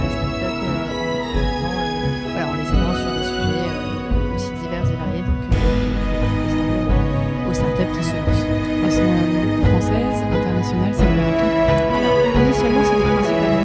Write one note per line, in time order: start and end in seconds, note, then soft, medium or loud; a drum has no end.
0.00 0.15 C#3 medium
0.00 0.15 B3 medium
0.00 5.47 B3 medium
0.00 0.86 E4 medium
0.00 2.68 G#4 medium
0.00 0.43 C#5 medium
0.00 5.51 C#5 medium
0.00 0.86 E5 medium
0.00 2.68 G#5 medium
0.00 0.85 E6 loud
0.21 0.29 C#2 medium
0.21 0.29 C#3 medium
0.43 0.88 A#4 medium
0.66 0.74 C#2 medium
0.66 0.75 C#3 medium
0.88 1.81 G#4 medium
0.88 1.23 B4 medium
0.88 1.23 B5 medium
0.88 1.23 B6 medium
1.12 1.20 C#2 medium
1.12 1.21 C#3 medium
1.23 1.35 A#4 medium
1.23 1.35 A#5 medium
1.23 1.35 A#6 medium
1.34 1.42 C#2 medium
1.34 1.50 C#3 medium
1.34 1.44 C#3 medium
1.34 1.51 B3 medium
1.34 2.27 G#4 medium
1.34 2.24 G#5 medium
1.34 2.26 G#6 loud
1.34 taiko medium
1.57 1.65 C#2 medium
1.57 1.66 C#3 medium
1.81 2.27 B4 medium
2.02 2.10 C#2 medium
2.02 2.12 C#3 medium
2.25 2.72 E4 medium
2.25 2.72 E5 medium
2.25 2.73 E5 medium
2.25 2.71 E6 medium
2.49 2.57 C#2 medium
2.49 2.58 C#3 medium
2.71 2.79 F#1 medium
2.71 2.81 F#2 medium
2.71 2.89 C#3 medium
2.71 2.88 B3 medium
2.71 3.63 F#4 medium
2.71 5.49 B4 medium
2.71 3.18 D#5 medium
2.71 3.64 F#5 medium
2.71 5.51 F#5 medium
2.71 3.65 F#6 loud
2.71 taiko loud
2.94 3.02 F#1 medium
2.94 3.03 F#2 medium
3.19 4.09 C#5 medium
3.41 3.49 F#1 medium
3.41 3.50 F#2 medium
3.64 3.98 D#4 medium
3.64 3.99 D#5 medium
3.64 3.99 D#6 medium
3.87 3.95 F#1 soft
3.87 3.96 F#2 soft
3.98 4.10 C#4 medium
3.98 4.11 C#5 soft
3.98 4.12 C#6 medium
4.09 4.18 F#1 medium
4.09 4.19 F#2 medium
4.09 4.28 C#3 medium
4.09 5.02 B3 medium
4.09 4.28 B3 medium
4.09 5.03 B4 medium
4.09 4.53 B4 medium
4.09 5.03 B5 medium
4.09 taiko loud
4.34 4.42 F#1 soft
4.34 4.43 F#2 soft
4.57 4.79 E5 medium
4.81 4.89 F#1 medium
4.81 4.89 F#2 medium
4.81 5.05 D#5 medium
4.81 taiko mid medium
5.04 5.28 C#5 medium
5.04 taiko high medium
5.27 5.35 F#1 soft
5.27 5.36 F#2 soft
5.27 5.51 B4 medium
5.27 taiko low medium
5.50 5.58 G#1 medium
5.50 6.16 G#2 medium
5.50 5.94 B2 medium
5.50 5.67 D#3 medium
5.50 5.67 B3 medium
5.50 5.94 B3 medium
5.50 10.95 B3 medium
5.50 5.94 B4 medium
5.50 10.95 B4 medium
5.50 5.73 B4 medium
5.50 10.95 D#5 medium
5.50 10.95 G#5 medium
5.50 concert bass drum medium
5.50 taiko loud
5.50 crash medium
5.74 5.82 G#1 medium
5.74 5.83 D#4 medium
5.96 6.89 D#3 medium
5.96 6.89 D#4 loud
5.96 6.87 D#5 medium
5.96 6.89 D#5 medium
6.20 6.28 G#1 medium
6.20 6.42 B4 medium
6.66 6.74 G#1 medium
6.66 6.75 G#4 medium
6.88 6.97 G#1 medium
6.88 7.34 C#3 medium
6.88 7.05 D#3 medium
6.88 7.05 B3 medium
6.88 7.34 C#4 medium
6.88 7.11 B4 medium
6.88 7.34 C#5 medium
6.88 7.36 C#5 medium
6.88 taiko loud
7.13 7.21 G#1 medium
7.13 7.21 D#4 medium
7.35 7.81 B2 medium
7.35 7.81 B3 medium
7.35 7.80 B4 medium
7.35 7.81 B4 medium
7.58 7.66 G#1 medium
7.58 7.80 B4 medium
7.81 7.96 D#3 medium
7.81 7.96 D#4 medium
7.81 7.97 D#5 medium
7.96 8.12 E3 medium
7.96 8.12 E4 medium
7.96 8.11 E5 medium
8.04 8.12 G#1 medium
8.04 8.12 G#4 medium
8.11 8.26 D#3 medium
8.11 8.25 D#4 medium
8.11 8.25 D#5 medium
8.11 8.24 D#5 medium
8.26 8.34 G#1 medium
8.26 8.43 D#3 medium
8.26 9.61 D#3 medium
8.26 8.42 B3 medium
8.26 9.60 D#4 loud
8.26 8.48 B4 medium
8.26 9.60 D#5 loud
8.26 taiko loud
8.49 8.57 G#1 medium
8.49 8.58 D#4 medium
8.95 9.03 G#1 medium
8.95 9.16 B4 medium
9.40 9.48 G#1 medium
9.40 9.49 G#4 medium
9.62 9.71 G#1 medium
9.62 10.52 G#2 medium
9.62 9.79 D#3 medium
9.62 10.54 G#3 loud
9.62 9.79 B3 medium
9.62 10.53 G#4 medium
9.62 10.52 G#4 medium
9.62 9.85 B4 loud
9.62 taiko loud
9.86 9.94 G#1 medium
9.86 9.94 D#4 medium
10.32 10.40 G#1 loud
10.32 10.53 B4 medium
10.53 10.76 B2 medium
10.53 10.77 B3 loud
10.53 10.76 B4 medium
10.53 10.77 B4 medium
10.76 10.84 G#1 medium
10.76 10.85 G#4 medium
10.98 11.07 C#2 loud
10.98 11.15 C#3 medium
10.98 11.86 E3 loud
10.98 11.15 B3 medium
10.98 13.63 C#4 medium
10.98 11.86 E4 loud
10.98 13.63 B4 medium
10.98 11.21 B4 loud
10.98 13.63 C#5 medium
10.98 11.85 E5 loud
10.98 11.86 E5 loud
10.98 13.63 G#5 medium
10.98 taiko loud
11.22 11.30 C#2 medium
11.22 11.31 E4 medium
11.66 11.74 C#2 loud
11.66 11.89 B4 loud
11.89 12.24 B3 loud
11.89 12.24 B4 loud
11.89 12.24 B5 loud
11.89 12.23 B5 loud
12.12 12.20 C#2 medium
12.12 12.22 G#4 medium
12.23 12.35 A#3 loud
12.23 12.36 A#4 loud
12.23 12.35 A#5 loud
12.34 12.43 C#2 loud
12.34 12.50 C#3 loud
12.34 13.24 G#3 loud
12.34 12.50 B3 loud
12.34 13.24 G#4 loud
12.34 12.57 B4 loud
12.34 13.24 G#5 loud
12.34 13.26 G#5 loud
12.34 taiko loud
12.57 12.65 C#2 medium
12.57 12.67 E4 medium
13.03 13.11 C#2 loud
13.03 13.25 B4 loud
13.26 13.63 E3 loud
13.26 13.63 E4 loud
13.26 13.63 E5 loud
13.49 13.57 C#2 medium
13.49 13.58 G#4 loud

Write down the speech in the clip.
les startups euh, en leur présentant, voilà, en les aidant sur des sujets aussi divers et variés que les, que, qui peut servir aux, aux startups qui se lancent. Elles sont françaises, internationales, c'est ouvert à qui? Alors, initialement, c'était principalement